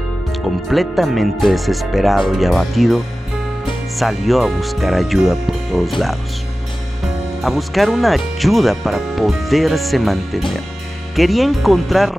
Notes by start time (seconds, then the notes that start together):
Already playing: F1 D#3 A3 D#4 F4 G#4 A4 C5
0.27 F1 D#4 G#4 A4 D#5, kick, closed hi-hat
0.64 D#4 G#4 A4 D#5, closed hi-hat
1.02 D#4 G#4 A4 D#5 A5, closed hi-hat
1.38 F1 D#4 G#4 A4 G#5, snare, closed hi-hat
1.43 C5
1.61 F5
1.77 D#4 G#4 A4 C5 E5, closed hi-hat
2.15 D#4 F4 G#4 A4 C5 C#5, snare
2.23 G3 A3
2.29 B3 C4
2.33 D4 E4, floor tom
2.41 F4 G4
2.46 A4 B4
2.52 A#1 D3 G#3 A#3 C4 C#4 F#4 C5, kick, crash
2.90 G#3 C4 C#4 F4, ride
3.27 A#1, ride
3.31 G#4
3.65 A#1 A#4, snare, ride
4.02 ride
4.40 G#4, ride
4.77 A#1 D#4, kick, ride
5.15 F4, ride
5.53 ride
5.90 A#1, snare, ride
6.29 ride
6.66 snare, ride
7.02 D#2 F#3 A#3 C#4 F4, kick, ride
7.41 ride
7.77 D#2, snare, ride
7.81 G#4
8.15 D#2 A#4, snare, ride
8.54 ride
8.91 F#3 C#4 F4 G#4, ride
9.29 D#2 D#4, kick, ride
9.67 C#4, ride
10.04 ride
10.42 D#2, snare, ride
10.79 ride
11.16 kick, ride
11.53 A#1 D3 G#3 A#3 C4 C#4 F#4, kick, ride
11.92 C#3 G#3 A#3 F4, ride